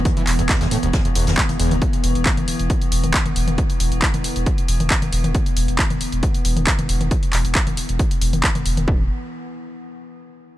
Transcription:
<<
  \new Staff \with { instrumentName = "Synth drone" } { \clef bass \time 4/4 \key c \lydian \tempo 4 = 136 <e b>1~ | <e b>1~ | <e b>1~ | <e b>1~ |
<e b>1 | r1 | }
  \new Staff \with { instrumentName = "Acid bass" } { \clef bass \time 4/4 \key c \lydian e,16 e16 r16 e,16 e,16 e,16 a,16 d,16 e,16 e,16 e,16 e,16 g,16 r16 e,16 d,16 | r1 | r1 | r1 |
r1 | r1 | }
  \new Staff \with { instrumentName = "Sub bass" } { \clef bass \time 4/4 \key c \lydian r8 e,,16 e,,16 r16 e,,16 r16 e,,16 r8 e,,16 e,,16 r16 e,,16 e,,16 e,,16 | r8 e,,16 e,,16 r16 e,,16 r16 e,,16 r8 e,,16 e,,16 r16 e,,16 e,,16 e,,16 | r8 e,,16 e,,16 r16 e,,16 r16 e,,16 r8 e,,16 e,,16 r16 e,,16 e,,16 e,,16 | r8 e,,16 e,,16 r16 e,,16 r16 e,,16 r8 e,,16 e,,16 r16 e,,16 e,,16 e,,16 |
r8 e,,16 e,,16 r16 e,,16 r16 e,,16 r8 e,,16 e,,16 r16 e,,16 e,,16 e,,16 | e,,8 r2. r8 | }
  \new DrumStaff \with { instrumentName = "Drums" } \drummode { \time 4/4 <hh bd>16 hh16 <hc hh hho>16 hh16 <hc hh bd sn>16 <hh sn toml>16 <hh hho>16 hh16 <hh bd sn>16 hh16 <hh hho>16 <hh sn toml>16 <hc hh bd>16 <hh toml>16 <hh hho>16 <hh toml>16 | <hh bd>16 hh16 hho16 hh16 <hc hh bd>16 <hh toml>16 hho16 hh16 <hh bd>16 hh16 hho16 <hh toml>16 <hc hh bd>16 <hh toml>16 hho16 <hh toml>16 | <hh bd>16 hh16 hho16 hh16 <hc hh bd>16 <hh toml>16 hho16 hh16 <hh bd>16 hh16 hho16 <hh toml>16 <hc hh bd>16 <hh toml>16 hho16 <hh toml>16 | <hh bd>16 hh16 hho16 hh16 <hc hh bd>16 <hh toml>16 hho16 hh16 <hh bd>16 hh16 hho16 <hh toml>16 <hc hh bd>16 <hh toml>16 hho16 <hh toml>16 |
<hh bd>16 hh16 <hc hho>16 hh16 <hc hh bd>16 <hh toml>16 hho16 hh16 <hh bd>16 hh16 hho16 <hh toml>16 <hc hh bd>16 <hh toml>16 hho16 <hh toml>16 | bd4 r4 r4 r4 | }
>>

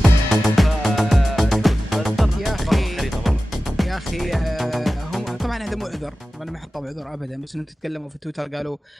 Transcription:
<<
  \new Staff \with { instrumentName = "Analog synth bass" } { \clef bass \time 4/4 \key a \mixolydian \tempo 4 = 112 a,,8 a,16 a,16 a,,16 r16 a,16 a,16 a,,16 r16 a,16 a,16 a,,8 a,16 a,16 | d,8 d,,16 d,,16 d,16 r16 d,,16 d,,16 d,16 r16 d,,16 d,,16 d,16 r16 d,,16 d,,16 | b,,8 b,16 b,16 b,,16 r16 b,16 b,16 b,,16 r16 b,16 b,16 b,,8 b,16 b,16 | e,8 e,,16 e,,16 e,16 r16 e,,16 e,,16 e,16 r16 e,,16 e,,16 e,16 r16 e,,16 e,,16 | }
  \new DrumStaff \with { instrumentName = "Drums" } \drummode { \time 4/4 <cymc hh bd>16 hh16 hh16 hh16 <hh bd sn>16 hh16 hh16 hh16 <hh bd>16 hh16 <hh bd>16 hh16 <hh bd sn>16 hh16 hh16 hh16 | <hh bd>16 hh16 hh16 hh16 <hh bd sn>16 hh16 hh16 hh16 <hh bd>16 hh16 hh16 hh16 <hh bd sn>16 hh16 hh16 hh16 | <hh bd>16 hh16 hh16 hh16 <hh bd sn>16 hh16 hh16 hh16 <hh bd>16 hh16 <hh bd>16 hh16 <hh bd sn>16 hh16 hh16 hh16 | <hh bd>16 hh16 hh16 hh16 <hh bd sn>16 hh16 hh16 hh16 <hh bd>16 hh16 hh16 hh16 <hh bd sn>16 hh16 hh16 hh16 | }
>>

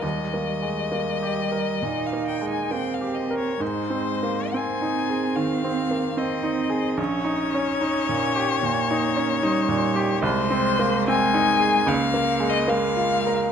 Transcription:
<<
  \new Staff \with { instrumentName = "Violin" } { \time 4/4 \key aes \major \tempo 4 = 72 ees''2~ ees''16 f''16 g''16 aes''16 g''16 f''16 ees''16 des''16 | c''4 aes''4 f''4 ees''4 | des''1 | c''4 aes''4 f''8. ees''16 f''4 | }
  \new Staff \with { instrumentName = "Grand piano" } { \time 4/4 \key aes \major \tuplet 3/2 { ees,8 bes8 aes8 bes8 g'8 bes'8 bes,8 bes8 aes8 bes8 g'8 bes'8 } | \tuplet 3/2 { aes,8 c'8 bes8 c'8 ees'8 aes'8 ees8 c'8 bes8 c'8 ees'8 aes'8 } | \tuplet 3/2 { bes,,8 ees'8 des'8 ees'8 bes,8 g'8 bes,8 ees'8 des'8 ees'8 bes,8 g'8 } | \tuplet 3/2 { c,8 c'8 bes8 c'8 ees'8 aes'8 des,8 bes8 aes8 bes8 f'8 bes'8 } | }
  \new Staff \with { instrumentName = "Cello" } { \time 4/4 \key aes \major g4 g4 ees'4 c'4 | aes4 c'2 c'4 | des'2 bes4 g4 | aes2 bes4 aes4 | }
>>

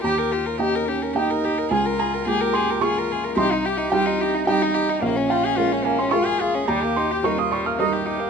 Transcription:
<<
  \new Staff \with { instrumentName = "Felt piano" } { \time 3/4 \key bes \dorian \tempo 4 = 108 << { bes''4 g''4 g''4 | aes''8 bes''4 c'''8 des'''4 | c'''4 g''4 g''4 | f''8 g''4 aes''16 c'''16 des'''4 |
bes''8 c'''8 des'''16 ees'''16 des'''16 f'''16 ees'''4 | } \\ { ees,4 <bes ees' g'>4 <bes ees' g'>4 | des,4 <aes bes f'>4 <bes f' aes'>4 | c,4 <g ees' g'>4 <g ees' g'>4 | bes,,4 <aes f' bes'>4 <aes f' bes'>4 |
ees,4 <g g' bes'>4 <g g' bes'>4 | } >> }
  \new Staff \with { instrumentName = "Violin" } { \time 3/4 \key bes \dorian g'16 bes'16 g'16 bes'16 g'16 bes'16 g'16 bes'16 g'16 bes'16 g'16 bes'16 | aes'16 bes'16 aes'16 bes'16 aes'16 bes'16 aes'16 bes'16 aes'16 bes'16 aes'16 bes'16 | g'16 ees'16 g'16 ees'16 g'16 ees'16 g'16 ees'16 g'16 ees'16 g'16 ees'16 | bes16 des'16 f'16 aes'16 f'16 des'16 bes16 des'16 f'16 aes'16 f'16 des'16 |
g16 bes16 ees'16 g'16 ees'16 bes16 g16 bes16 ees'16 g'16 ees'16 bes16 | }
  \new Staff \with { instrumentName = "Cello" } { \time 3/4 \key bes \dorian g'8 f'8 ees'8 des'8 ees'4 | f'4 g'4 f'4 | ees'8 g'8 f'8 ees'8 ees'4 | des'2 f'8 aes'8 |
g'4 f'4 ees'8 g'8 | }
>>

